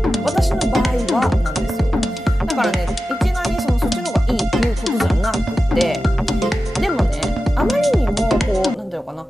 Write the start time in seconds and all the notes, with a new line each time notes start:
Already playing: F5
0.04 F1, high tom
0.14 closed hi-hat, percussion blips
0.28 closed hi-hat, cabasa
0.38 kick
0.51 F1
0.61 F1, closed hi-hat, cabasa
0.75 F1 G#3 F4 C5, closed hi-hat, high tom
0.85 finger snap, kick
0.99 cabasa
1.09 closed hi-hat, high tom
1.22 F2, cabasa, high woodblock
1.32 F1, kick
1.46 cabasa, high woodblock
1.56 F1, closed hi-hat, percussion blips, cabasa
1.69 percussion blips
1.79 kick
1.93 F1, high tom
2.03 closed hi-hat, percussion blips
2.17 closed hi-hat
2.27 kick, high woodblock
2.40 F1
2.50 closed hi-hat, high tom
2.64 G#3 F4 C5, closed hi-hat
2.74 finger snap, kick
2.87 F1, cabasa
2.97 closed hi-hat
3.11 high woodblock
3.21 F1, kick
3.35 cabasa
3.45 F1, closed hi-hat, percussion blips, cabasa
3.58 percussion blips
3.68 kick
3.82 F1, high tom
3.92 closed hi-hat, percussion blips
4.06 closed hi-hat, cabasa
4.16 kick
4.29 F1
4.39 F1, closed hi-hat, cabasa
4.53 F1 G#3 F4 C5, closed hi-hat, high tom
4.63 finger snap, kick
4.76 cabasa
4.86 closed hi-hat, high tom
5.00 F2, cabasa, high woodblock
5.10 F1, kick
5.24 cabasa, high woodblock
5.34 F1, closed hi-hat, percussion blips, cabasa
5.47 percussion blips
5.57 kick
5.71 F1, high tom
5.81 closed hi-hat, percussion blips
5.95 closed hi-hat
6.05 kick, high woodblock
6.18 F1
6.28 F1, closed hi-hat, high tom
6.42 G#3 F4 C5, closed hi-hat
6.52 finger snap, kick
6.65 cabasa
6.75 F1, closed hi-hat
6.89 high woodblock
6.99 F1, kick
7.13 cabasa
7.23 F1, closed hi-hat, percussion blips, cabasa
7.36 percussion blips
7.46 kick
7.60 F1, high tom
7.70 closed hi-hat, percussion blips
7.84 closed hi-hat, cabasa
7.94 kick
8.07 F1
8.17 F1, closed hi-hat, cabasa
8.31 F1 G#3 F4 C5, closed hi-hat, high tom
8.41 finger snap, kick
8.54 cabasa
8.64 closed hi-hat, high tom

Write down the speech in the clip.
私の場合はなんですよ。だからね一概にそのそっちの方がいいっていうことじゃなくてでもねあまりにもこう何て言うのかな。